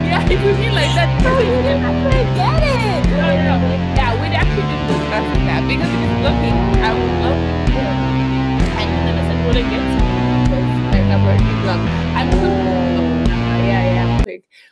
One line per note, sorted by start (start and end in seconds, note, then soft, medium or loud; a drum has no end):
0.00 0.23 E1 loud
0.00 0.25 E2 loud
0.25 1.15 C2 medium
0.25 1.17 C3 loud
0.25 kick medium
0.25 crash medium
0.53 snare soft
1.18 2.08 E1 loud
1.18 2.10 E2 loud
1.18 kick loud
1.18 snare loud
1.18 crash medium
2.11 2.55 C2 medium
2.11 2.56 C3 medium
2.11 kick loud
2.11 crash medium
2.58 3.01 B1 medium
2.58 3.03 B2 loud
2.58 kick loud
3.04 3.93 F1 medium
3.04 3.96 F2 loud
3.04 kick loud
3.04 crash medium
3.96 4.40 G1 loud
3.96 4.42 G2 loud
3.96 kick loud
3.96 crash medium
4.43 5.32 D2 loud
4.43 5.34 D3 loud
4.43 kick loud
4.88 snare loud
4.88 crash medium
5.35 5.79 C2 loud
5.35 5.80 C3 loud
5.35 kick medium
5.81 6.71 A#1 medium
5.81 6.73 A#2 medium
5.81 snare medium
6.05 high tom medium
6.27 mid tom loud
6.50 floor tom medium
6.74 7.63 E1 medium
6.74 7.66 E2 loud
6.74 kick loud
6.74 crash medium
7.66 8.56 C2 medium
7.66 8.58 C3 medium
7.66 kick loud
7.66 crash medium
8.59 9.49 E1 loud
8.59 9.51 E2 loud
8.59 kick loud
8.59 snare loud
8.59 crash medium
9.52 9.97 C2 medium
9.52 9.98 C3 medium
9.52 kick loud
9.52 crash medium
9.99 10.89 B1 loud
9.99 10.91 B2 loud
9.99 kick loud
10.45 kick loud
10.45 crash medium
10.92 11.36 G1 loud
10.92 11.38 G2 loud
10.92 kick loud
11.38 11.83 A1 loud
11.38 11.84 A2 medium
11.38 kick loud
11.38 crash medium
11.64 snare soft
11.85 13.22 E1 loud
11.85 13.24 E2 medium
12.32 kick loud
12.32 snare loud
12.32 crash medium
13.25 14.15 A#1 loud
13.25 14.17 A#2 loud
13.25 kick loud
13.25 crash medium
14.19 14.24 E1 medium
14.19 14.24 E2 loud
14.19 kick loud
14.19 crash medium